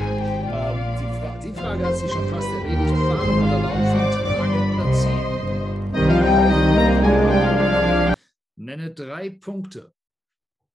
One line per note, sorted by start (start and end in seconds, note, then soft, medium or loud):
0.00 0.47 G#1 medium
0.00 0.47 G#2 soft
0.00 0.20 G#4 medium
0.00 0.46 C5 soft
0.00 0.19 G#5 medium
0.19 0.47 G4 soft
0.19 0.46 G5 medium
0.46 1.37 A#1 soft
0.46 1.37 A#2 soft
0.46 1.29 F4 soft
0.46 1.28 D5 soft
0.46 1.29 F5 medium
1.56 2.02 F1 medium
1.56 2.02 F2 medium
1.56 1.65 F4 soft
1.56 2.07 C5 medium
1.56 1.64 F5 medium
1.83 2.09 C5 medium
1.83 1.91 C6 medium
2.10 2.56 G1 medium
2.10 2.56 G2 medium
2.10 2.64 G4 soft
2.10 2.37 C5 medium
2.10 2.19 C6 medium
2.37 2.64 B4 medium
2.37 2.64 B5 medium
2.64 3.09 D#2 medium
2.64 2.91 G4 medium
2.64 3.17 A#4 medium
2.64 2.91 G5 medium
2.90 3.17 C5 medium
2.90 3.16 C6 medium
3.17 3.61 G#1 medium
3.17 3.62 G#2 medium
3.17 3.70 G#4 medium
3.17 3.44 C5 medium
3.17 3.43 C6 loud
3.43 3.70 F4 medium
3.43 3.69 F5 medium
3.69 4.15 G#1 medium
3.69 4.15 G#2 medium
3.69 3.98 F#4 medium
3.69 4.23 C5 medium
3.69 3.97 F#5 medium
3.96 4.24 D5 medium
3.96 4.22 D6 medium
4.23 4.71 G1 medium
4.23 4.71 G2 medium
4.23 4.38 D5 medium
4.23 4.81 D5 medium
4.23 4.37 D6 loud
4.38 4.52 C5 medium
4.38 4.52 C6 medium
4.52 4.61 B4 medium
4.52 4.80 B5 medium
4.80 5.28 C2 medium
4.80 5.28 C3 medium
4.80 5.65 C5 medium
4.80 5.65 D#5 medium
4.80 5.66 C6 medium
5.38 5.86 G1 medium
5.38 5.86 G2 medium
5.94 8.05 C2 medium
5.94 6.07 D#3 medium
5.94 6.45 G3 medium
5.94 6.45 C4 medium
5.94 7.05 D#4 medium
5.94 6.46 D#4 medium
5.94 6.07 D#5 medium
5.94 6.46 D#5 medium
5.94 7.04 G6 medium
6.08 6.22 F3 medium
6.08 6.24 F5 medium
6.08 6.14 F5 medium
6.22 6.49 G3 medium
6.22 6.49 G5 loud
6.22 6.49 G5 medium
6.49 6.76 D#3 medium
6.49 7.02 G3 medium
6.49 7.02 C4 medium
6.49 7.02 D#4 medium
6.49 6.76 D#5 loud
6.49 6.62 D#5 medium
6.49 7.02 D#5 medium
6.76 7.03 A#3 medium
6.76 7.04 A#3 medium
6.76 6.84 A#5 loud
6.76 6.89 A#5 medium
7.03 7.55 G#3 medium
7.03 7.30 G#3 medium
7.03 7.29 G#3 medium
7.03 7.55 D4 medium
7.03 8.14 D4 medium
7.03 7.55 F4 medium
7.03 7.55 D5 medium
7.03 7.11 G#5 medium
7.03 7.16 G#5 medium
7.03 8.11 G#6 medium
7.30 7.43 G3 medium
7.30 7.43 G5 loud
7.30 7.43 G5 medium
7.43 7.55 F3 medium
7.43 7.56 F3 medium
7.43 7.56 F5 medium
7.43 7.54 F5 medium
7.55 8.08 F3 medium
7.55 8.08 G#3 medium
7.55 8.07 D4 medium
7.55 8.08 F4 medium
7.55 8.08 D5 medium
7.55 8.08 F5 loud
7.55 8.11 F5 medium
8.09 8.14 B1 medium
8.09 8.14 G3 medium
8.09 8.14 D4 medium
8.09 8.14 G4 medium
8.09 8.14 D5 medium
8.09 8.14 G5 loud
8.09 8.14 G5 medium
8.09 8.14 G6 medium